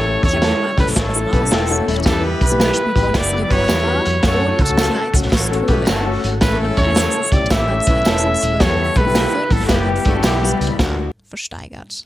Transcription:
Already playing: fingered electric bass A1, grand piano A3 C#4 E4 G4, horn section A3 C#4 E4 A4, tonewheel organ A4 C#5 E5, trumpet C#5
0.23 fingered electric bass E2, trumpet C#5, kick, closed hi-hat
0.32 grand piano A3 C#4 E4 G4, horn section C#4 E4 A4 C#5
0.42 clean electric guitar C#4 E4 A4, snare, closed hi-hat
0.78 fingered electric bass C#2, grand piano A3 C#4 E4 A4, trumpet B4, kick, closed hi-hat
0.87 fingered electric bass B1, snare, closed hi-hat
0.95 fingered electric bass A1, horn section C#4 E4 A4 C#5, kick, snare, closed hi-hat
0.99 trumpet A4
1.15 grand piano A3 C#4 E4 A4
1.31 fingered electric bass B1, horn section B3 E4 G4 B4, clean electric guitar B4, kick, closed hi-hat
1.42 clean electric guitar C#4 A4
1.51 fingered electric bass E1, horn section A3 C#4 E4 A4, clean electric guitar B3 C#4 E4 G4 A4, snare, closed hi-hat
1.69 clean electric guitar A3 F#4, grand piano A3 C#4 E4 A4
1.88 fingered electric bass D#1, clean electric guitar G3 E4, closed hi-hat
1.97 clean electric guitar E3 C#4
2.05 fingered electric bass E2, grand piano G3 B3 E4 G4, horn section B3 E4 G4 B4, tonewheel organ G4 B4 B5, trumpet A4, kick, snare, closed hi-hat, tambourine
2.41 fingered electric bass B1, trumpet B4, kick, closed hi-hat
2.51 grand piano G3 B3 E4 G4
2.60 clean electric guitar G3 B3 E4, snare, closed hi-hat, tambourine
2.95 fingered electric bass A1, grand piano G3 B3 E4 G4, kick, closed hi-hat
3.06 fingered electric bass G1
3.14 fingered electric bass F#1, horn section G3 B3 E4 G4, trumpet D5, kick, snare, closed hi-hat, tambourine
3.33 grand piano G3 B3 E4 G4
3.42 trumpet D5
3.50 fingered electric bass G1, horn section B3 E4 G4 B4, trumpet C#5, kick, closed hi-hat
3.68 fingered electric bass E2, clean electric guitar G3 B3 E4, snare, closed hi-hat, tambourine
3.87 grand piano G3 B3 E4 F#4
4.05 fingered electric bass F2, closed hi-hat
4.22 fingered electric bass F#2, grand piano A3 C#4 F#4 A4, horn section A3 C#4 F#4 A4, tonewheel organ A4 C#5 F#5, kick, snare, closed hi-hat, tambourine
4.27 trumpet C#5
4.59 fingered electric bass C#2, trumpet A4, kick, closed hi-hat
4.69 grand piano A3 C#4 F#4 A4, horn section A3 C#4 F#4 A4
4.77 clean electric guitar C#4 F#4 A4, snare, closed hi-hat, tambourine
5.14 fingered electric bass C#2, grand piano A3 C#4 F#4 A4, kick, closed hi-hat
5.22 fingered electric bass B1, snare
5.32 fingered electric bass A1, horn section C#4 F#4 A4 C#5, kick, snare, closed hi-hat, tambourine
5.50 grand piano A3 C#4 F#4 A4
5.68 fingered electric bass B1, horn section B3 E4 G4 B4, kick, closed hi-hat
5.86 fingered electric bass G1, horn section A3 C#4 F#4 A4, clean electric guitar C#4 F#4 A4, snare, closed hi-hat, tambourine
6.05 grand piano A3 C#4 F#4 A4
6.24 fingered electric bass G#1, closed hi-hat
6.41 fingered electric bass A1, grand piano A3 C#4 E4 A4, horn section A3 C#4 E4 A4, trumpet B4, tonewheel organ E5, kick, snare, closed hi-hat, tambourine
6.77 fingered electric bass E2, trumpet C#5, kick, closed hi-hat
6.86 grand piano A3 C#4 E4 A4
6.96 clean electric guitar C#4 E4 A4, snare, closed hi-hat, tambourine
7.32 fingered electric bass C#2, grand piano A3 C#4 E4 G4, trumpet D5, kick, closed hi-hat
7.42 fingered electric bass B1
7.50 fingered electric bass A1, horn section G3 C#4 E4 G4, trumpet E5, kick, snare, closed hi-hat, tambourine
7.69 grand piano A3 C#4 E4 A4
7.87 fingered electric bass B1, horn section B3 C#4 E4 B4, kick, closed hi-hat
8.05 fingered electric bass E1, clean electric guitar C#4 E4 A4, snare, closed hi-hat, tambourine
8.23 grand piano A3 C#4 E4 A4
8.42 fingered electric bass D#1, closed hi-hat
8.60 fingered electric bass E2, grand piano G3 B3 E4 G4, horn section A3 B3 E4 A4, tonewheel organ G4 B4 B5, trumpet C#5, kick, snare, closed hi-hat, tambourine
8.96 fingered electric bass B1, trumpet B4, kick, closed hi-hat
9.06 grand piano G3 B3 E4 G4, horn section A3 B3 E4 A4
9.15 clean electric guitar E4 G4 B4, snare, closed hi-hat, tambourine
9.50 fingered electric bass A1, grand piano G3 B3 E4 A4, trumpet A4, kick, closed hi-hat
9.60 fingered electric bass G1, snare
9.66 fingered electric bass F#1, horn section B3 E4 G4 B4, trumpet F#4, kick, snare, closed hi-hat, tambourine
9.70 clean electric guitar G3 E4, trumpet G4
9.88 grand piano G3 B3 E4 G4, clean electric guitar B3 G4
10.05 fingered electric bass G1, horn section A3 D4 F#4 A4, kick, closed hi-hat
10.16 clean electric guitar C#4 A4
10.23 fingered electric bass B1, horn section G3 B3 E4 G4, clean electric guitar B3 E4 G4 B4, snare, closed hi-hat, tambourine
10.43 clean electric guitar G3 E4, grand piano G3 B3 E4 G4
10.60 fingered electric bass C#2, closed hi-hat
10.79 fingered electric bass D2, grand piano A3 D4 F#4, kick, snare, closed hi-hat, tambourine

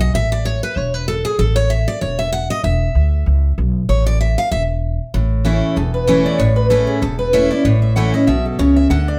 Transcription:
0.00 steel-string acoustic guitar D#5
0.14 upright bass A1, steel-string acoustic guitar E5
0.32 steel-string acoustic guitar D5
0.45 steel-string acoustic guitar C#5
0.63 steel-string acoustic guitar B4
0.76 upright bass E1, steel-string acoustic guitar C#5
0.94 steel-string acoustic guitar B4
1.08 steel-string acoustic guitar A4
1.25 steel-string acoustic guitar G#4
1.39 upright bass A1, steel-string acoustic guitar A4
1.56 steel-string acoustic guitar C#5
1.70 steel-string acoustic guitar E5
1.88 steel-string acoustic guitar D5
2.01 upright bass E1, steel-string acoustic guitar C#5
2.19 steel-string acoustic guitar E5
2.32 steel-string acoustic guitar F#5
2.50 steel-string acoustic guitar D#5
2.64 upright bass E1, steel-string acoustic guitar E5
2.95 upright bass D2
3.26 upright bass C#2
3.58 upright bass B1
3.89 upright bass A1, steel-string acoustic guitar C#5
4.06 steel-string acoustic guitar D5
4.21 steel-string acoustic guitar E5
4.38 steel-string acoustic guitar F5
4.51 upright bass E1, steel-string acoustic guitar E5
5.14 upright bass A1, steel-string acoustic guitar A2
5.45 steel-string acoustic guitar E3 A3 C#4 E4
5.76 upright bass E1, steel-string acoustic guitar E2 A4
5.94 steel-string acoustic guitar B4
6.07 steel-string acoustic guitar E3 A3 C#4 E4 C#5
6.26 steel-string acoustic guitar D5
6.39 upright bass A1, steel-string acoustic guitar A2 C#5
6.56 steel-string acoustic guitar B4
6.70 steel-string acoustic guitar E3 A3 C#4 E4 A4
6.87 steel-string acoustic guitar G#4
7.02 upright bass E1, steel-string acoustic guitar E2 A4
7.19 steel-string acoustic guitar B4
7.33 steel-string acoustic guitar E3 A3 C#4 E4 C#5
7.51 steel-string acoustic guitar C#4 E4 D5
7.65 upright bass A1, steel-string acoustic guitar A2 C#5
7.82 steel-string acoustic guitar E5
7.96 steel-string acoustic guitar E3 A3 C#4 E4 F#5
8.13 steel-string acoustic guitar C#4 E4 D#5
8.27 upright bass B1, steel-string acoustic guitar B2 E5
8.46 steel-string acoustic guitar A4
8.59 upright bass C#2, steel-string acoustic guitar C#3 C#5
8.76 steel-string acoustic guitar E5
8.90 upright bass D2, steel-string acoustic guitar D3 F#5
9.08 steel-string acoustic guitar D5

